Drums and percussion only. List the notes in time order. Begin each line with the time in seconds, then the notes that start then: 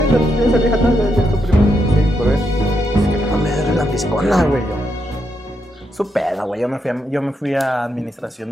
0.10 taiko
0.46 taiko high
0.81 taiko high
1.17 taiko low
1.53 taiko
2.95 taiko
4.39 taiko
5.81 taiko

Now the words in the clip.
esa, esa vieja tal es tu prima. Yo, sí, ¿por qué? Es que no mames, es relambiscona, güey. Yo, su pedo, güey. Yo, me fui a- yo me fui a administración